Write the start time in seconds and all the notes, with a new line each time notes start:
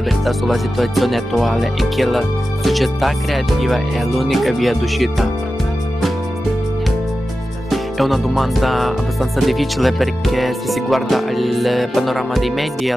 Already playing: G3 A3 C4 F4 G4 A4
0.10 G1 G2 A3 D4 G4 A4 G5 D6, kick, closed hi-hat, shaker
0.32 shaker
0.53 F4, closed hi-hat, shaker
0.74 G4, shaker
0.95 A3 D4 G4 A4 C5, snare, closed hi-hat, shaker
1.18 shaker
1.37 G1 G4, closed hi-hat, shaker
1.60 shaker
1.79 A3 D4 G4 A4 C5, kick, closed hi-hat, shaker
2.01 shaker
2.21 G1 G4, closed hi-hat
2.44 shaker
2.64 C2 A3 D4 G4 A4, snare, closed hi-hat, shaker
2.85 shaker
3.06 C2 G4, closed hi-hat
3.26 shaker
3.48 D2 D3 A3 D4 F4 A4 B4 F5, kick, closed hi-hat, shaker
3.68 shaker
3.90 F4, closed hi-hat, shaker
4.12 shaker
4.33 A3 D4 F4 A4, snare, closed hi-hat, shaker
4.54 shaker
4.74 D2 F4, closed hi-hat, shaker
4.96 G4, shaker
5.16 A3 D4 F4 G4 A4 B4, kick, closed hi-hat, shaker
5.38 shaker
5.59 D2 F4, kick, closed hi-hat, shaker
5.80 shaker
6.00 F2 A3 D4 F4 A4 B4, snare, closed hi-hat, shaker
6.23 shaker
6.44 G1 F4 A4, closed hi-hat
6.64 shaker
6.86 A1 A2 A3 C4 E4 A4 E5 A5, kick, closed hi-hat, shaker
7.07 shaker
7.29 E4, closed hi-hat, shaker
7.52 shaker
7.70 A3 C4 E4 G4 A4, snare, closed hi-hat, shaker
7.94 shaker
8.13 A1 E4, closed hi-hat, shaker
8.37 shaker
8.55 A3 C4 E4 G4 A4, kick, closed hi-hat, shaker
8.63 A4
8.79 shaker
8.98 A1 E4, closed hi-hat
9.22 shaker
9.41 A3 C4 E4 A4, snare, closed hi-hat, shaker
9.63 shaker
9.83 E2 E4, closed hi-hat
10.03 shaker
10.23 A2 A3 C4 F4 A4 B4 F5, kick, closed hi-hat
10.67 F4 B4, closed hi-hat
11.09 A3 C4 F4 G4 A4, snare, closed hi-hat
11.52 F4, closed hi-hat
11.94 A3 C4 F4 G4 A4, closed hi-hat
12.35 F4 B4, kick, closed hi-hat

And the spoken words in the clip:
verità sulla situazione attuale e che la società creativa è l'unica via d'uscita? È una domanda abbastanza difficile perché se si guarda al panorama dei media,